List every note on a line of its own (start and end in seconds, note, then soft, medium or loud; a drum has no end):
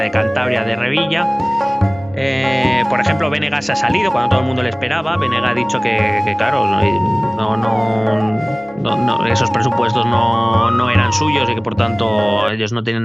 0.00 4.30 C#2 medium
0.00 4.30 G#2 medium
0.00 0.14 F5 medium
0.14 0.38 C#5 medium
0.14 tabla tin medium
0.14 tabla ge medium
0.36 0.58 D#5 medium
0.56 0.78 F5 medium
0.56 tabla na medium
0.97 tabla na medium
1.19 1.42 G#5 medium
1.19 tabla na medium
1.40 1.63 A#5 loud
1.40 tabla ke medium
1.61 1.82 G#5 medium
1.61 tabla na medium
1.81 2.02 F5 medium
1.81 tabla na loud
1.81 tabla ge medium
2.44 2.65 G#5 medium
2.44 tabla na medium
2.64 2.86 A#5 loud
2.64 tabla ke medium
2.85 3.06 G#5 medium
2.85 tabla na medium
3.06 3.26 F5 medium
3.06 tabla na medium
3.06 tabla ge medium
3.69 3.93 G#5 medium
3.69 tabla na medium
3.90 4.13 A#5 loud
3.90 tabla ke medium
4.11 4.32 G#5 medium
4.11 tabla na medium
4.31 10.94 C#2 medium
4.31 10.95 G#2 medium
4.31 4.90 F5 medium
4.31 tabla na loud
4.31 tabla ge medium
4.73 tabla na medium
5.15 5.54 C#6 medium
5.15 tabla tin medium
5.15 tabla ge medium
5.36 tabla na medium
5.46 tabla ke medium
5.56 5.82 A#5 medium
5.56 tabla na medium
5.82 5.99 G#5 medium
5.99 6.40 G#5 medium
5.99 tabla na medium
5.99 tabla ge medium
6.40 6.84 G#5 medium
6.40 tabla na medium
6.82 7.39 A#5 medium
6.82 tabla tin medium
6.82 tabla ge medium
7.23 tabla na medium
7.39 7.47 A#5 medium
7.45 7.66 G#5 medium
7.64 8.08 F5 medium
7.64 tabla na medium
8.06 8.22 D#5 medium
8.06 tabla na medium
8.21 8.30 G#5 medium
8.28 8.69 F5 loud
8.48 tabla tin medium
8.68 tabla na medium
8.89 9.12 G#5 medium
8.89 tabla na medium
9.10 9.29 A#5 medium
9.30 9.52 A#5 medium
9.30 tabla na medium
9.30 tabla ge medium
9.51 9.73 G#5 medium
9.51 tabla te medium
9.72 9.91 A#5 medium
9.72 tabla na medium
9.92 10.14 G#5 medium
10.13 10.35 A#5 medium
10.13 tabla na medium
10.13 tabla ge medium
10.33 10.55 C#6 medium
10.33 tabla te medium
10.54 10.86 D#6 medium
10.54 tabla na medium
10.54 tabla ge medium
10.75 tabla te medium
10.85 10.95 C#6 medium
10.95 12.49 C#2 medium
10.95 12.49 G#2 medium
10.95 11.53 A#5 medium
10.95 tabla na loud
10.95 tabla ge loud
11.36 tabla na medium
11.77 12.00 F5 medium
11.77 tabla tin medium
11.77 tabla ge medium
11.99 12.14 E5 medium
12.14 12.42 D#5 medium
12.19 tabla na medium
12.39 12.49 C#5 medium
12.39 tabla na medium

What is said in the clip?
de Cantabria de Revilla. Eh, por ejemplo, Venega se ha salido cuando todo el mundo le esperaba. Venega ha dicho que, que, claro, no, no, no- no- esos presupuestos no, no eran suyos y que por tanto ellos no tienen